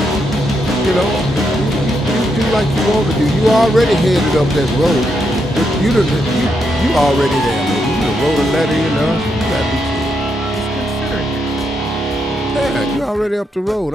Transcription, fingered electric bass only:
0.00 0.14 D#1 loud
0.15 0.31 C#1 medium
0.32 0.49 C#1 medium
0.50 0.66 C#1 medium
0.68 0.84 B1 medium
0.85 1.01 C#1 loud
1.03 1.18 C#1 loud
1.20 1.36 C#1 medium
1.36 1.53 D#1 loud
1.54 1.70 C#1 medium
1.72 1.88 C#1 medium
1.89 2.05 C#1 medium
2.06 2.22 B1 loud
2.24 2.40 C#1 medium
2.42 2.58 C#1 loud
2.59 2.75 C#1 medium
2.76 2.93 D#1 loud
2.94 3.10 C#1 medium
3.12 3.28 C#1 medium
3.29 3.45 C#1 medium
3.46 3.62 B1 loud
3.63 3.80 C#1 medium
3.80 3.97 C#1 loud
3.99 4.15 C#1 medium
4.16 4.32 D#1 loud
4.33 4.50 C#1 medium
4.50 4.67 C#1 medium
4.68 4.83 C#1 medium
4.84 5.01 B1 loud
5.03 5.19 C#1 loud
5.21 5.37 C#1 loud
5.38 5.54 C#1 medium
5.56 5.72 D#1 loud
5.73 5.89 C#1 medium
5.91 6.07 C#1 medium
6.08 6.24 C#1 medium
6.26 6.42 B1 medium
6.44 6.60 C#1 loud
6.61 6.73 E1 loud
6.79 6.90 E1 medium
6.97 7.08 E1 loud
7.14 7.25 E1 loud
7.31 7.42 F#1 medium
7.49 7.61 F#1 loud
7.66 7.78 F#1 loud
7.85 8.01 D#1 medium
8.01 8.13 C#1 loud
8.20 8.31 C#1 medium
8.37 8.48 C#1 loud
8.55 8.66 B1 medium
8.72 8.83 A1 medium
8.89 9.00 A1 medium
9.06 9.17 A1 medium
9.24 9.35 A1 medium
9.41 12.67 C#1 medium

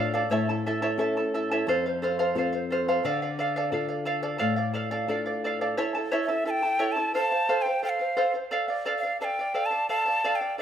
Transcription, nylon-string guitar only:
0.00 0.28 A2 medium
0.00 0.23 D4 soft
0.00 0.23 F4 soft
0.00 0.23 A4 soft
0.30 1.62 A2 medium
0.98 1.64 C#4 soft
0.98 1.64 E4 soft
0.98 1.65 A4 soft
1.67 2.99 F2 medium
2.35 3.01 C4 soft
2.35 3.01 F4 soft
2.35 3.02 A4 soft
3.04 4.37 D3 medium
3.72 4.38 D4 soft
3.72 4.38 F4 soft
3.72 4.39 A4 soft
4.41 5.74 A2 medium
5.08 5.75 D4 soft
5.08 5.75 F4 soft
5.08 5.76 A4 soft

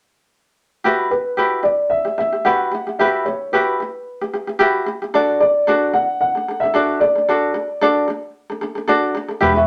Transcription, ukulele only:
0.84 1.11 E4 medium
0.84 1.11 F#4 medium
0.84 1.10 G4 medium
0.84 1.12 B4 medium
1.11 1.33 G4 soft
1.37 1.64 E4 medium
1.37 1.65 F#4 medium
1.37 1.62 G4 medium
1.37 1.65 B4 medium
1.63 1.87 E4 soft
1.63 1.85 G4 soft
2.05 2.19 E4 soft
2.05 2.17 G4 soft
2.18 2.34 E4 medium
2.18 2.31 G4 soft
2.33 2.45 E4 soft
2.33 2.44 G4 soft
2.45 2.72 E4 medium
2.45 2.72 F#4 medium
2.45 2.70 G4 soft
2.45 2.72 B4 medium
2.71 2.88 E4 medium
2.71 2.86 G4 medium
2.87 2.99 E4 soft
2.87 2.98 G4 soft
2.99 3.26 E4 medium
2.99 3.26 F#4 medium
2.99 3.25 G4 medium
2.99 3.26 B4 medium
3.26 3.49 E4 soft
3.26 3.47 G4 soft
3.53 3.80 E4 medium
3.53 3.80 F#4 medium
3.53 3.79 G4 medium
3.53 3.80 B4 medium
3.80 4.03 E4 medium
3.80 4.01 G4 soft
4.21 4.34 E4 medium
4.21 4.32 G4 soft
4.33 4.48 E4 medium
4.33 4.46 G4 medium
4.47 4.59 E4 medium
4.47 4.58 G4 soft
4.59 4.86 E4 medium
4.59 4.87 F#4 medium
4.59 4.85 G4 medium
4.59 4.87 B4 medium
4.86 5.02 E4 medium
4.86 5.01 G4 medium
5.02 5.14 E4 soft
5.02 5.13 G4 soft
5.14 5.40 D4 medium
5.14 5.41 F#4 medium
5.14 5.39 A4 medium
5.14 5.41 D5 medium
5.40 5.63 D4 soft
5.40 5.62 A4 soft
5.67 5.94 D4 medium
5.67 5.94 F#4 medium
5.67 5.92 A4 medium
5.67 5.94 D5 medium
5.93 6.17 D4 medium
5.93 6.15 A4 soft
6.35 6.48 D4 soft
6.35 6.47 A4 soft
6.48 6.64 D4 medium
6.48 6.62 A4 medium
6.63 6.73 D4 soft
6.63 6.72 A4 soft
6.74 7.01 D4 medium
6.74 7.01 F#4 medium
6.74 7.00 A4 medium
6.74 7.02 D5 medium
7.01 7.17 D4 medium
7.01 7.14 A4 medium
7.15 7.28 D4 soft
7.15 7.27 A4 soft
7.29 7.54 D4 medium
7.29 7.55 F#4 medium
7.29 7.53 A4 medium
7.29 7.56 D5 medium
7.54 7.77 D4 soft
7.54 7.76 A4 soft
7.81 8.08 D4 medium
7.81 8.09 F#4 medium
7.81 8.07 A4 medium
7.81 8.09 D5 medium
8.08 8.31 D4 medium
8.08 8.30 A4 medium
8.50 8.62 D4 soft
8.50 8.60 A4 soft
8.61 8.76 D4 medium
8.61 8.74 A4 medium
8.75 8.87 D4 medium
8.75 8.86 A4 soft
8.88 9.15 D4 medium
8.88 9.15 F#4 medium
8.88 9.13 A4 medium
8.88 9.15 D5 medium
9.15 9.30 D4 medium
9.15 9.27 A4 medium
9.28 9.41 D4 soft
9.28 9.40 A4 soft
9.40 9.56 E4 medium
9.40 9.55 F#4 medium
9.40 9.55 G4 medium
9.40 9.54 B4 medium
9.55 9.66 E4 soft
9.55 9.66 F#4 soft
9.55 9.66 B4 soft

